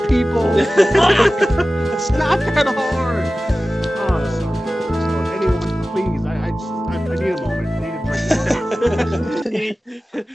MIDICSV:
0, 0, Header, 1, 6, 480
1, 0, Start_track
1, 0, Key_signature, 0, "minor"
1, 0, Tempo, 568182
1, 82, Time_signature, 7, 3, 24, 8
1, 7959, End_track
2, 0, Start_track
2, 0, Title_t, "Ney"
2, 0, Program_c, 0, 77
2, 83, Note_on_c, 0, 71, 89
2, 351, Note_on_c, 0, 72, 76
2, 364, Note_off_c, 0, 71, 0
2, 577, Note_on_c, 0, 74, 87
2, 590, Note_off_c, 0, 72, 0
2, 784, Note_on_c, 0, 76, 94
2, 796, Note_off_c, 0, 74, 0
2, 965, Note_on_c, 0, 74, 66
2, 978, Note_off_c, 0, 76, 0
2, 1047, Note_on_c, 0, 72, 83
2, 1059, Note_off_c, 0, 74, 0
2, 1284, Note_on_c, 0, 71, 88
2, 1297, Note_off_c, 0, 72, 0
2, 1776, Note_off_c, 0, 71, 0
2, 1783, Note_on_c, 0, 72, 94
2, 2035, Note_on_c, 0, 74, 81
2, 2048, Note_off_c, 0, 72, 0
2, 2482, Note_on_c, 0, 76, 92
2, 2495, Note_off_c, 0, 74, 0
2, 2958, Note_on_c, 0, 72, 74
2, 2970, Note_off_c, 0, 76, 0
2, 3008, Note_on_c, 0, 71, 61
2, 3021, Note_off_c, 0, 72, 0
2, 3094, Note_on_c, 0, 72, 80
2, 3107, Note_off_c, 0, 71, 0
2, 3464, Note_on_c, 0, 71, 82
2, 3477, Note_off_c, 0, 72, 0
2, 3708, Note_off_c, 0, 71, 0
2, 3933, Note_on_c, 0, 71, 99
2, 4125, Note_on_c, 0, 69, 91
2, 4138, Note_off_c, 0, 71, 0
2, 4900, Note_off_c, 0, 69, 0
2, 5854, Note_on_c, 0, 76, 86
2, 5968, Note_on_c, 0, 71, 87
2, 5981, Note_off_c, 0, 76, 0
2, 6092, Note_on_c, 0, 72, 80
2, 6105, Note_off_c, 0, 71, 0
2, 6313, Note_off_c, 0, 72, 0
2, 6320, Note_on_c, 0, 74, 76
2, 6441, Note_off_c, 0, 74, 0
2, 6451, Note_on_c, 0, 76, 85
2, 6575, Note_off_c, 0, 76, 0
2, 6600, Note_on_c, 0, 76, 77
2, 6799, Note_off_c, 0, 76, 0
2, 6804, Note_on_c, 0, 74, 79
2, 7008, Note_off_c, 0, 74, 0
2, 7027, Note_on_c, 0, 74, 60
2, 7053, Note_on_c, 0, 72, 74
2, 7065, Note_off_c, 0, 74, 0
2, 7160, Note_on_c, 0, 71, 80
2, 7173, Note_off_c, 0, 72, 0
2, 7274, Note_on_c, 0, 69, 73
2, 7287, Note_off_c, 0, 71, 0
2, 7495, Note_on_c, 0, 68, 80
2, 7508, Note_off_c, 0, 69, 0
2, 7620, Note_on_c, 0, 69, 73
2, 7633, Note_off_c, 0, 68, 0
2, 7761, Note_on_c, 0, 71, 80
2, 7774, Note_off_c, 0, 69, 0
2, 7959, Note_off_c, 0, 71, 0
2, 7959, End_track
3, 0, Start_track
3, 0, Title_t, "Accordion"
3, 0, Program_c, 1, 21
3, 88, Note_on_c, 1, 68, 85
3, 320, Note_off_c, 1, 68, 0
3, 340, Note_on_c, 1, 69, 72
3, 555, Note_off_c, 1, 69, 0
3, 562, Note_on_c, 1, 71, 77
3, 755, Note_off_c, 1, 71, 0
3, 767, Note_on_c, 1, 71, 84
3, 968, Note_off_c, 1, 71, 0
3, 981, Note_on_c, 1, 71, 55
3, 1046, Note_off_c, 1, 71, 0
3, 1048, Note_on_c, 1, 69, 65
3, 1272, Note_off_c, 1, 69, 0
3, 1277, Note_on_c, 1, 68, 82
3, 1772, Note_off_c, 1, 68, 0
3, 1796, Note_on_c, 1, 69, 84
3, 2017, Note_off_c, 1, 69, 0
3, 2053, Note_on_c, 1, 69, 91
3, 2470, Note_on_c, 1, 72, 77
3, 2472, Note_off_c, 1, 69, 0
3, 2960, Note_off_c, 1, 72, 0
3, 2969, Note_on_c, 1, 69, 65
3, 3028, Note_off_c, 1, 69, 0
3, 3030, Note_on_c, 1, 68, 60
3, 3092, Note_off_c, 1, 68, 0
3, 3104, Note_on_c, 1, 69, 79
3, 3459, Note_off_c, 1, 69, 0
3, 3479, Note_on_c, 1, 64, 73
3, 3716, Note_off_c, 1, 64, 0
3, 3930, Note_on_c, 1, 68, 92
3, 4127, Note_off_c, 1, 68, 0
3, 4147, Note_on_c, 1, 64, 91
3, 4911, Note_off_c, 1, 64, 0
3, 7959, End_track
4, 0, Start_track
4, 0, Title_t, "Hammered dulcimer"
4, 0, Program_c, 2, 15
4, 0, Note_on_c, 2, 56, 66
4, 313, Note_off_c, 2, 56, 0
4, 323, Note_on_c, 2, 56, 59
4, 333, Note_on_c, 2, 59, 55
4, 336, Note_on_c, 2, 64, 62
4, 338, Note_on_c, 2, 68, 64
4, 489, Note_off_c, 2, 59, 0
4, 491, Note_off_c, 2, 64, 0
4, 492, Note_off_c, 2, 68, 0
4, 529, Note_off_c, 2, 56, 0
4, 539, Note_on_c, 2, 56, 64
4, 543, Note_on_c, 2, 59, 59
4, 548, Note_on_c, 2, 64, 62
4, 553, Note_on_c, 2, 68, 73
4, 703, Note_off_c, 2, 59, 0
4, 706, Note_off_c, 2, 64, 0
4, 709, Note_off_c, 2, 68, 0
4, 1030, Note_off_c, 2, 56, 0
4, 1040, Note_on_c, 2, 56, 61
4, 1047, Note_on_c, 2, 59, 52
4, 1050, Note_on_c, 2, 64, 58
4, 1057, Note_on_c, 2, 68, 70
4, 1207, Note_off_c, 2, 59, 0
4, 1208, Note_off_c, 2, 64, 0
4, 1212, Note_off_c, 2, 68, 0
4, 1518, Note_off_c, 2, 56, 0
4, 1528, Note_on_c, 2, 56, 67
4, 1529, Note_on_c, 2, 59, 56
4, 1538, Note_on_c, 2, 64, 62
4, 1549, Note_on_c, 2, 68, 67
4, 1697, Note_off_c, 2, 59, 0
4, 1702, Note_off_c, 2, 64, 0
4, 1707, Note_off_c, 2, 68, 0
4, 1811, Note_off_c, 2, 56, 0
4, 2025, Note_on_c, 2, 57, 59
4, 2032, Note_on_c, 2, 60, 56
4, 2036, Note_on_c, 2, 64, 56
4, 2038, Note_on_c, 2, 69, 67
4, 2178, Note_off_c, 2, 57, 0
4, 2182, Note_off_c, 2, 60, 0
4, 2184, Note_off_c, 2, 64, 0
4, 2184, Note_off_c, 2, 69, 0
4, 2247, Note_on_c, 2, 57, 65
4, 2250, Note_on_c, 2, 60, 66
4, 2254, Note_on_c, 2, 64, 57
4, 2257, Note_on_c, 2, 69, 73
4, 2398, Note_off_c, 2, 57, 0
4, 2400, Note_off_c, 2, 60, 0
4, 2401, Note_off_c, 2, 64, 0
4, 2403, Note_off_c, 2, 69, 0
4, 2716, Note_on_c, 2, 57, 61
4, 2717, Note_on_c, 2, 60, 58
4, 2723, Note_on_c, 2, 64, 57
4, 2726, Note_on_c, 2, 69, 71
4, 2883, Note_off_c, 2, 60, 0
4, 2884, Note_off_c, 2, 57, 0
4, 2885, Note_off_c, 2, 64, 0
4, 2888, Note_off_c, 2, 69, 0
4, 3216, Note_on_c, 2, 60, 60
4, 3221, Note_on_c, 2, 57, 66
4, 3225, Note_on_c, 2, 64, 62
4, 3228, Note_on_c, 2, 69, 78
4, 3382, Note_off_c, 2, 60, 0
4, 3384, Note_off_c, 2, 57, 0
4, 3386, Note_off_c, 2, 64, 0
4, 3387, Note_off_c, 2, 69, 0
4, 3689, Note_on_c, 2, 57, 60
4, 3696, Note_on_c, 2, 60, 54
4, 3705, Note_on_c, 2, 64, 56
4, 3708, Note_on_c, 2, 69, 72
4, 3851, Note_off_c, 2, 57, 0
4, 3854, Note_off_c, 2, 60, 0
4, 3858, Note_off_c, 2, 64, 0
4, 3860, Note_off_c, 2, 69, 0
4, 3918, Note_on_c, 2, 57, 58
4, 3920, Note_on_c, 2, 60, 62
4, 3924, Note_on_c, 2, 64, 59
4, 3933, Note_on_c, 2, 69, 65
4, 4074, Note_off_c, 2, 57, 0
4, 4074, Note_off_c, 2, 60, 0
4, 4076, Note_off_c, 2, 64, 0
4, 4081, Note_off_c, 2, 69, 0
4, 4403, Note_on_c, 2, 57, 55
4, 4404, Note_on_c, 2, 60, 53
4, 4414, Note_on_c, 2, 69, 66
4, 4421, Note_on_c, 2, 64, 52
4, 4566, Note_off_c, 2, 57, 0
4, 4566, Note_off_c, 2, 60, 0
4, 4571, Note_off_c, 2, 69, 0
4, 4575, Note_off_c, 2, 64, 0
4, 4898, Note_on_c, 2, 57, 74
4, 4903, Note_on_c, 2, 60, 70
4, 4906, Note_on_c, 2, 64, 71
4, 4914, Note_on_c, 2, 69, 85
4, 5062, Note_off_c, 2, 57, 0
4, 5065, Note_off_c, 2, 60, 0
4, 5066, Note_off_c, 2, 64, 0
4, 5070, Note_off_c, 2, 69, 0
4, 5370, Note_on_c, 2, 57, 69
4, 5374, Note_on_c, 2, 60, 55
4, 5377, Note_on_c, 2, 64, 56
4, 5379, Note_on_c, 2, 69, 63
4, 5530, Note_off_c, 2, 57, 0
4, 5531, Note_off_c, 2, 60, 0
4, 5533, Note_off_c, 2, 64, 0
4, 5534, Note_off_c, 2, 69, 0
4, 5582, Note_on_c, 2, 57, 68
4, 5587, Note_on_c, 2, 60, 71
4, 5590, Note_on_c, 2, 64, 68
4, 5597, Note_on_c, 2, 69, 80
4, 5744, Note_off_c, 2, 57, 0
4, 5747, Note_off_c, 2, 60, 0
4, 5748, Note_off_c, 2, 64, 0
4, 5752, Note_off_c, 2, 69, 0
4, 6070, Note_on_c, 2, 60, 47
4, 6071, Note_on_c, 2, 57, 55
4, 6077, Note_on_c, 2, 64, 50
4, 6083, Note_on_c, 2, 69, 60
4, 6238, Note_off_c, 2, 57, 0
4, 6238, Note_off_c, 2, 60, 0
4, 6241, Note_off_c, 2, 64, 0
4, 6244, Note_off_c, 2, 69, 0
4, 6568, Note_on_c, 2, 60, 56
4, 6573, Note_on_c, 2, 57, 58
4, 6577, Note_on_c, 2, 64, 58
4, 6583, Note_on_c, 2, 69, 69
4, 6734, Note_off_c, 2, 60, 0
4, 6737, Note_off_c, 2, 57, 0
4, 6739, Note_off_c, 2, 64, 0
4, 6742, Note_off_c, 2, 69, 0
4, 7031, Note_on_c, 2, 57, 56
4, 7038, Note_on_c, 2, 60, 52
4, 7040, Note_on_c, 2, 64, 50
4, 7049, Note_on_c, 2, 69, 61
4, 7197, Note_off_c, 2, 57, 0
4, 7201, Note_off_c, 2, 60, 0
4, 7202, Note_off_c, 2, 64, 0
4, 7207, Note_off_c, 2, 69, 0
4, 7250, Note_on_c, 2, 60, 55
4, 7252, Note_on_c, 2, 57, 60
4, 7263, Note_on_c, 2, 64, 52
4, 7266, Note_on_c, 2, 69, 68
4, 7415, Note_off_c, 2, 60, 0
4, 7416, Note_off_c, 2, 57, 0
4, 7421, Note_off_c, 2, 64, 0
4, 7423, Note_off_c, 2, 69, 0
4, 7754, Note_on_c, 2, 57, 61
4, 7756, Note_on_c, 2, 60, 51
4, 7762, Note_on_c, 2, 64, 52
4, 7770, Note_on_c, 2, 69, 71
4, 7916, Note_off_c, 2, 57, 0
4, 7917, Note_off_c, 2, 60, 0
4, 7920, Note_off_c, 2, 64, 0
4, 7924, Note_off_c, 2, 69, 0
4, 7959, End_track
5, 0, Start_track
5, 0, Title_t, "Fingered electric bass"
5, 0, Program_c, 3, 33
5, 80, Note_on_c, 3, 40, 91
5, 494, Note_off_c, 3, 40, 0
5, 767, Note_on_c, 3, 35, 88
5, 1068, Note_off_c, 3, 35, 0
5, 1263, Note_on_c, 3, 40, 98
5, 1565, Note_off_c, 3, 40, 0
5, 1777, Note_on_c, 3, 33, 93
5, 2186, Note_off_c, 3, 33, 0
5, 2463, Note_on_c, 3, 40, 79
5, 2759, Note_off_c, 3, 40, 0
5, 2953, Note_on_c, 3, 33, 86
5, 3251, Note_off_c, 3, 33, 0
5, 3456, Note_on_c, 3, 33, 82
5, 3865, Note_off_c, 3, 33, 0
5, 4135, Note_on_c, 3, 40, 82
5, 4434, Note_off_c, 3, 40, 0
5, 4621, Note_on_c, 3, 33, 94
5, 4923, Note_off_c, 3, 33, 0
5, 5119, Note_on_c, 3, 33, 88
5, 5532, Note_off_c, 3, 33, 0
5, 5808, Note_on_c, 3, 40, 79
5, 6107, Note_off_c, 3, 40, 0
5, 6297, Note_on_c, 3, 33, 91
5, 6598, Note_off_c, 3, 33, 0
5, 6793, Note_on_c, 3, 33, 81
5, 7206, Note_off_c, 3, 33, 0
5, 7486, Note_on_c, 3, 40, 82
5, 7783, Note_off_c, 3, 40, 0
5, 7959, End_track
6, 0, Start_track
6, 0, Title_t, "Drums"
6, 78, Note_on_c, 9, 36, 77
6, 162, Note_off_c, 9, 36, 0
6, 328, Note_on_c, 9, 38, 24
6, 412, Note_off_c, 9, 38, 0
6, 434, Note_on_c, 9, 38, 26
6, 518, Note_off_c, 9, 38, 0
6, 538, Note_on_c, 9, 38, 29
6, 623, Note_off_c, 9, 38, 0
6, 641, Note_on_c, 9, 38, 27
6, 726, Note_off_c, 9, 38, 0
6, 762, Note_on_c, 9, 38, 26
6, 846, Note_off_c, 9, 38, 0
6, 1041, Note_on_c, 9, 38, 29
6, 1126, Note_off_c, 9, 38, 0
6, 1167, Note_on_c, 9, 38, 28
6, 1252, Note_off_c, 9, 38, 0
6, 1268, Note_on_c, 9, 36, 69
6, 1276, Note_on_c, 9, 38, 29
6, 1353, Note_off_c, 9, 36, 0
6, 1360, Note_off_c, 9, 38, 0
6, 1557, Note_on_c, 9, 38, 27
6, 1641, Note_off_c, 9, 38, 0
6, 1671, Note_on_c, 9, 38, 27
6, 1755, Note_off_c, 9, 38, 0
6, 1770, Note_on_c, 9, 36, 73
6, 1855, Note_off_c, 9, 36, 0
6, 2026, Note_on_c, 9, 38, 27
6, 2111, Note_off_c, 9, 38, 0
6, 2137, Note_on_c, 9, 38, 26
6, 2221, Note_off_c, 9, 38, 0
6, 2248, Note_on_c, 9, 38, 31
6, 2333, Note_off_c, 9, 38, 0
6, 2347, Note_on_c, 9, 38, 30
6, 2432, Note_off_c, 9, 38, 0
6, 2459, Note_on_c, 9, 38, 27
6, 2544, Note_off_c, 9, 38, 0
6, 2736, Note_on_c, 9, 38, 26
6, 2820, Note_off_c, 9, 38, 0
6, 2845, Note_on_c, 9, 38, 27
6, 2930, Note_off_c, 9, 38, 0
6, 2941, Note_on_c, 9, 38, 29
6, 2952, Note_on_c, 9, 36, 64
6, 3026, Note_off_c, 9, 38, 0
6, 3036, Note_off_c, 9, 36, 0
6, 3221, Note_on_c, 9, 38, 26
6, 3306, Note_off_c, 9, 38, 0
6, 3337, Note_on_c, 9, 38, 25
6, 3422, Note_off_c, 9, 38, 0
6, 3453, Note_on_c, 9, 36, 83
6, 3538, Note_off_c, 9, 36, 0
6, 3579, Note_on_c, 9, 38, 26
6, 3664, Note_off_c, 9, 38, 0
6, 3706, Note_on_c, 9, 38, 24
6, 3791, Note_off_c, 9, 38, 0
6, 3829, Note_on_c, 9, 38, 28
6, 3913, Note_off_c, 9, 38, 0
6, 3937, Note_on_c, 9, 38, 29
6, 4021, Note_off_c, 9, 38, 0
6, 4054, Note_on_c, 9, 38, 28
6, 4138, Note_off_c, 9, 38, 0
6, 4160, Note_on_c, 9, 38, 24
6, 4244, Note_off_c, 9, 38, 0
6, 4292, Note_on_c, 9, 38, 24
6, 4377, Note_off_c, 9, 38, 0
6, 4428, Note_on_c, 9, 38, 26
6, 4513, Note_off_c, 9, 38, 0
6, 4638, Note_on_c, 9, 36, 70
6, 4646, Note_on_c, 9, 38, 27
6, 4722, Note_off_c, 9, 36, 0
6, 4731, Note_off_c, 9, 38, 0
6, 4776, Note_on_c, 9, 38, 24
6, 4861, Note_off_c, 9, 38, 0
6, 4916, Note_on_c, 9, 38, 27
6, 5000, Note_off_c, 9, 38, 0
6, 5030, Note_on_c, 9, 38, 28
6, 5114, Note_off_c, 9, 38, 0
6, 7959, End_track
0, 0, End_of_file